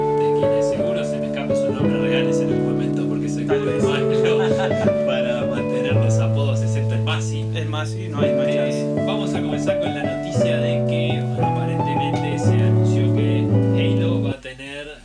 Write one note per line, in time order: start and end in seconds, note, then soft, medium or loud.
0.00 0.73 D3 medium
0.00 0.74 A3 soft
0.00 0.75 F#4 medium
0.00 0.40 A4 medium
0.43 0.78 C#5 medium
0.74 1.78 D3 medium
0.74 1.80 A3 soft
0.78 1.81 F#4 soft
0.78 1.47 D5 medium
1.50 1.67 C#5 medium
1.69 1.84 A4 medium
1.79 3.78 D3 medium
1.79 3.79 G#3 medium
1.83 3.80 E4 medium
1.83 2.49 B4 loud
2.50 3.47 F#4 medium
3.50 3.67 G#4 medium
3.67 3.83 B4 medium
3.78 4.81 C#3 medium
3.78 4.82 A3 medium
3.82 4.84 G4 medium
3.82 4.49 A4 loud
4.50 4.69 C#5 medium
4.70 4.86 E5 loud
4.81 5.90 D3 medium
4.81 5.89 A3 soft
4.81 5.92 F#4 soft
4.87 5.39 D5 medium
5.41 5.56 C#5 medium
5.57 5.94 B4 medium
5.90 8.17 A2 medium
5.90 8.17 A3 soft
5.94 8.19 E4 soft
5.94 7.07 C#5 medium
8.18 10.34 D3 medium
8.18 10.36 A3 soft
8.18 10.36 F#4 soft
8.22 8.95 D5 medium
8.97 9.33 E5 medium
9.35 9.52 F#5 medium
9.52 9.68 E5 medium
9.68 9.85 D5 medium
9.86 10.04 F#5 medium
10.04 10.39 E5 medium
10.34 11.36 B2 medium
10.34 11.40 A3 soft
10.39 11.41 F#4 medium
10.39 11.08 D5 medium
11.10 11.42 F#5 medium
11.38 12.41 B2 medium
11.38 12.42 E3 soft
11.42 12.43 D4 soft
11.42 11.77 G#5 medium
11.79 11.96 A5 medium
11.96 12.13 G#5 medium
12.13 12.31 F#5 medium
12.31 12.48 B4 medium
12.43 13.47 A2 medium
12.43 13.49 F#3 soft
12.43 13.50 D4 soft
12.48 13.15 F#4 medium
13.17 13.52 A4 medium
13.48 14.32 A2 soft
13.48 14.32 G3 soft
13.48 14.32 C#4 soft
13.54 14.29 B4 medium